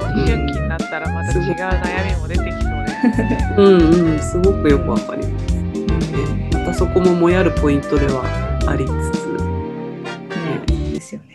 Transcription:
Already playing: fm electric piano A3 D4 F#4 G4 B4
0.01 fingered electric bass A1, analog synth lead F#5, closed hi-hat
0.16 fingered electric bass B1
0.27 fingered electric bass C#2, fm electric piano B3 C#4 F4 G#4 C#5, analog synth lead F5, kick, closed hi-hat
0.53 fingered electric bass C#2, analog synth lead D#5, closed hi-hat
0.79 analog synth lead F5, snare, closed hi-hat
1.05 fingered electric bass F2, analog synth lead G#5, closed hi-hat
1.31 fingered electric bass C#3, kick, closed hi-hat
1.58 closed hi-hat
1.70 fingered electric bass C#2, horn section G#3 F4 B4, kick
1.84 snare, closed hi-hat
1.96 fingered electric bass F2, horn section G#3 F4 B4
2.09 fingered electric bass F#1, kick, open hi-hat
2.23 fingered electric bass F1
2.34 fingered electric bass F#1, string section C#3 F#3 A3 E4 F#4, fm electric piano G#3 C#4 E4 F#4 C#5, analog synth lead E5, kick, closed hi-hat
2.40 fm electric piano A3
2.50 snare
2.61 fingered electric bass F#1, analog synth lead F#5, kick, closed hi-hat
2.87 analog synth lead A5, snare, closed hi-hat
3.13 fingered electric bass A1, analog synth lead A5, closed hi-hat
3.29 snare
3.39 fingered electric bass F#2, analog synth lead F#5, kick, closed hi-hat
3.65 fm electric piano A3 C#4 E4 F#4 C#5, closed hi-hat
3.79 fingered electric bass F#1, horn section A3 F#4 C#5, kick
3.92 analog synth lead E5, snare, closed hi-hat
4.05 fingered electric bass A1, horn section A3 F#4 C#5
4.18 fingered electric bass E1, closed hi-hat
4.32 fingered electric bass F#1
4.43 fingered electric bass F1, string section C3 F3 D#4 G4, fm electric piano G#3 D#4 F4 G4 C5, analog synth lead D#5, kick, closed hi-hat
4.49 fm electric piano A3
4.70 fingered electric bass F1, kick, closed hi-hat
4.96 snare, closed hi-hat
5.22 fingered electric bass G1, closed hi-hat
5.38 snare
5.48 fingered electric bass F2, kick, closed hi-hat
5.73 fm electric piano A3 D#4 F4 G4 C5, closed hi-hat
5.88 fingered electric bass F1, horn section A3 G4 C5, kick
6.01 snare, closed hi-hat
6.13 fingered electric bass A1, horn section A3 G4 C5
6.26 fingered electric bass G1, closed hi-hat
6.41 fingered electric bass F1
6.51 fingered electric bass E1, string section D3 G3 B3 E4, fm electric piano B3 D4 E4 G4 C#5, analog synth lead F#5, kick, closed hi-hat
6.60 fm electric piano D5
6.75 fingered electric bass E1, analog synth lead D#5, kick, closed hi-hat
6.80 analog synth lead E5
7.04 snare, closed hi-hat
7.30 fingered electric bass G1, analog synth lead D5, closed hi-hat
7.57 fingered electric bass E2, kick, closed hi-hat
7.83 analog synth lead D5, closed hi-hat
7.96 fingered electric bass E1, horn section G3 E4 B4, kick
8.08 analog synth lead E5, snare, closed hi-hat
8.22 fingered electric bass G1, horn section G3 E4 B4
8.34 fingered electric bass B1, closed hi-hat
8.49 fingered electric bass C#2
8.59 fingered electric bass D#2, string section C#3 F3 A#3 D#4, fm electric piano A#3 D#4 F4 G4 C#5, analog synth lead D#5, kick, closed hi-hat
8.87 fingered electric bass D#2, analog synth lead A#4, closed hi-hat
9.13 snare, closed hi-hat
9.39 fingered electric bass F2, closed hi-hat
10.04 horn section G3 F4 A#4
10.30 horn section A#3 G4 C#5
10.67 fingered electric bass D2, string section D3 E3 A3 F#4, fm electric piano A3 D4 E4 F4 D5, kick, crash
10.75 fm electric piano F#4
10.84 snare
10.95 closed hi-hat

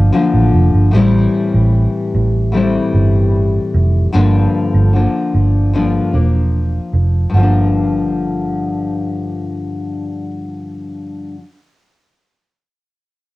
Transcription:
Already playing: nylon-string guitar D3 F3 A#3 D4
0.12 nylon-string guitar D3 F3 A#3 D4
0.34 fingered electric bass A1
0.54 fingered electric bass F1
0.74 fingered electric bass G1
0.91 fingered electric bass A1, nylon-string guitar A2 E3 G3
0.96 nylon-string guitar C4 E4
1.54 fingered electric bass A1
2.15 fingered electric bass A1
2.52 nylon-string guitar A2 E3 G3
2.56 nylon-string guitar C4 E4
2.94 fingered electric bass G1
3.74 fingered electric bass F1
4.12 fingered electric bass G1, nylon-string guitar G2 D3 F3 A#3 D4
4.74 fingered electric bass G1
4.93 nylon-string guitar D3 F3 A#3 D4
5.34 fingered electric bass G1
5.73 nylon-string guitar G2 D3 F3 A#3 D4
6.13 fingered electric bass E1, nylon-string guitar F3 A#3 D4
6.93 fingered electric bass F1
7.30 nylon-string guitar G2
7.34 fingered electric bass G1, nylon-string guitar D3 F3
7.40 nylon-string guitar A#3 D4

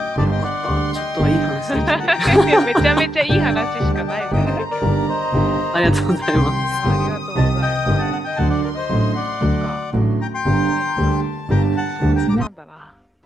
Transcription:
Already playing: bandoneon D#5 G5, violin section D6
0.16 double bass G1, grand piano G1 G2 D3 G3 A#3 G4, bandoneon D5 A5, violin section C6
0.31 bandoneon D#5 G5
0.44 bandoneon D5 F#5
0.68 double bass D2, grand piano D2 D3 G3 A#3 G4
0.95 bandoneon D#5 G5
1.19 grand piano G1 G2 D3 G3 A#3 G4, double bass G1
1.72 grand piano D2 D3 G3 A#3 G4, double bass D2, violin section A#5
2.00 bandoneon F#5 A5
2.12 bandoneon G5 A#5
2.25 grand piano G1 G2 D3 G3 A#3 G4, double bass G1, violin section G5
2.77 grand piano D2 D3 G3 A#3 G4, double bass D2, violin section A5
3.28 grand piano G1 G2 D3 G3 A#3 G4, double bass G1, bandoneon D5 G5
3.56 bandoneon D5 F#5
3.80 grand piano D2 D3 G3 A#3 G4, double bass D2
3.95 bandoneon D#5 G5
4.08 bandoneon D#5 G5
4.20 bandoneon D5 F#5
4.31 grand piano G1 G2 D#3 G3 A#3 G4, double bass G1, bandoneon D#5 G5, violin section A#5
4.46 bandoneon C5 D#5
4.58 bandoneon A4 C5
4.71 bandoneon A#4 D5
4.81 grand piano G1 G2 D#3 G3 A#3 G4, double bass G1
5.09 bandoneon C5 D#5
5.33 double bass G1, grand piano G1 G2 D#3 G3 A#3 G4
5.84 double bass G1, grand piano G1 G2 D#3 G3 A#3 G4
6.09 bandoneon G5 A#5
6.21 bandoneon G5 C6
6.34 double bass C2, grand piano C2 C3 D#3 G3 C4 G4, violin section C6
6.85 double bass G1, grand piano G1 G2 D#3 G3 C4 G4, violin section D#6
7.36 double bass C2, grand piano C2 C3 D#3 G3 C4 G4, bandoneon D#5 A5
7.62 bandoneon D#5 G5
7.86 double bass G1, grand piano G1 G2 D#3 G3 C4 G4
7.99 bandoneon F#5 A5
8.11 bandoneon F#5 A5
8.25 bandoneon D#5 G5
8.36 double bass D2, grand piano D2 D3 F#3 A3 F#4, bandoneon F#5 A5, violin section C6
8.49 bandoneon D5 F#5
8.62 bandoneon A#4 D5
8.75 bandoneon C5 D#5
8.89 grand piano A1 A2 D3 F#3 A3 F#4, double bass A1
9.15 bandoneon D5 F#5
9.41 grand piano D2 D3 F#3 A3 F#4, double bass D2
9.93 double bass A1, grand piano A1 A2 D3 F#3 A3 F#4
10.21 bandoneon G5 A#5
10.34 bandoneon G5 C6
10.45 double bass G1, grand piano G1 G2 D3 G3 A#3 G4, violin section A#5
10.97 double bass D2, grand piano D2 D3 G3 A#3 G4, violin section A5
11.49 double bass G1, grand piano G1 G2 D3 G3 A#3 G4, bandoneon G5 A#5
11.77 bandoneon F#5 A5
12.01 double bass D2, grand piano D2 D3 G3 A#3 G4
12.16 bandoneon G5 A#5
12.27 double bass A#1, bandoneon A#5 D6
12.34 grand piano A1
12.39 grand piano A#1, bandoneon C6 D#6

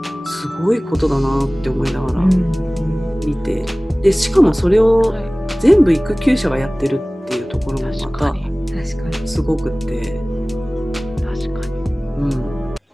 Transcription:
Already playing: ambient pad F#3 D4 F#4 G#4, harp A3 D4 E4 F#4, synth bell D6
0.04 harp E3, clap
0.26 harp E4, synth bell E6
0.50 harp D4
0.95 808-style bass F#1, ambient pad A3 E4 G#4 B4, kick, closed hi-hat, crash
1.40 closed hi-hat
1.86 clap, closed hi-hat
2.08 808-style bass F#1, kick, closed hi-hat
2.31 closed hi-hat
2.54 closed hi-hat
2.77 closed hi-hat
3.22 closed hi-hat
3.67 clap, closed hi-hat
3.90 808-style bass F#1, kick, closed hi-hat
4.13 closed hi-hat
4.36 closed hi-hat
4.58 808-style bass E1, ambient pad F#3 E4 D5, kick, closed hi-hat
5.04 closed hi-hat
5.49 clap, closed hi-hat
5.72 808-style bass E1, kick, closed hi-hat
5.95 closed hi-hat
6.17 closed hi-hat
6.40 closed hi-hat
6.86 closed hi-hat
7.31 clap, closed hi-hat
7.54 808-style bass E1, kick, closed hi-hat
7.61 closed hi-hat
7.69 closed hi-hat
7.77 closed hi-hat
7.99 closed hi-hat
8.22 808-style bass F#1, ambient pad A3 B4, kick, closed hi-hat
8.67 closed hi-hat
9.13 clap, closed hi-hat
9.35 808-style bass F#1, kick, closed hi-hat
9.59 closed hi-hat
9.81 closed hi-hat
10.04 ambient pad F#4, closed hi-hat
10.49 closed hi-hat
10.95 clap, closed hi-hat
11.17 808-style bass F#1, kick, closed hi-hat
11.41 closed hi-hat
11.63 closed hi-hat
11.86 808-style bass E1, ambient pad F#3 G#4 D5, kick, closed hi-hat
12.31 closed hi-hat

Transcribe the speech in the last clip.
すごいことだなって思いながらうんうん。見て、ででしかもそれをはい、全部育休者がやってるっていうところもまた確かに。確かに。すごくって、確かに。うん、